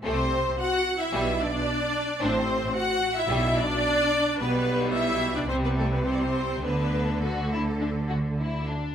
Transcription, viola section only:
X:1
M:4/4
L:1/16
Q:1/4=109
K:G
V:1 name="Viola section"
C4 F3 E3 D6 | C4 F3 E3 D6 | B,4 E3 D C B, A, B, C4 | B,4 A,8 z4 |]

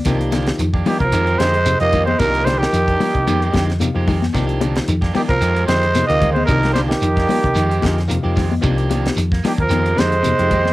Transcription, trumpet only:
X:1
M:4/4
L:1/16
Q:"Swing 16ths" 1/4=112
K:Fdor
V:1 name="Trumpet"
z6 G B3 c3 e2 c | B2 c G8 z4 z | z6 G B3 c3 e2 c | B2 c G8 z4 z |
z6 G B3 c6 |]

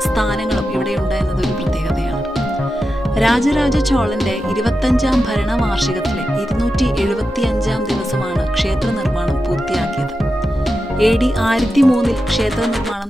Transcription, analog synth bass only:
X:1
M:4/4
L:1/16
Q:1/4=130
K:Db
V:1 name="Analog synth bass" clef=bass
C,, z C, z C,, z C, z C,, z C,, C,, C,, z C,, z | D,, z D, z D,, z D, z D,, z D,, D,, D,, z G,,,2- | G,,, z G,, z G,,, z G,, z G,,, z G,,, G,,, G,,, z C,, z | D,, z D, z D,, z D, z D,, z D,, D,, D,, z B,,, z |
C,, z C, z C,, z C, z C,, z C,, C,, C,, z C,, z | D,, z D, z D,, z D, z D,, z D,, D,, D,, z G,,,2- | G,,, z G,, z G,,, z G,, z A,,, z A,,, A,,, A,,, z G,,, z |]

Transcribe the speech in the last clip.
സ്ഥാനങ്ങളും ഇവിടെയുണ്ട് എന്നതൊരു പ്രത്യേകതയാണ്. രാജരാജ ചോളന്റെ ഇരുപത്തഞ്ചാം ഭരണവാർഷികത്തിലെ ഇരുന്നൂറ്റി എഴുപത്തിയഞ്ചാം ദിവസമാണ് ക്ഷേത്ര നിർമ്മാണം പൂർത്തിയാക്കിയത്. എ ഡി ആയിരത്തി മൂന്നിൽ ക്ഷേത്ര നിർമ്മാണം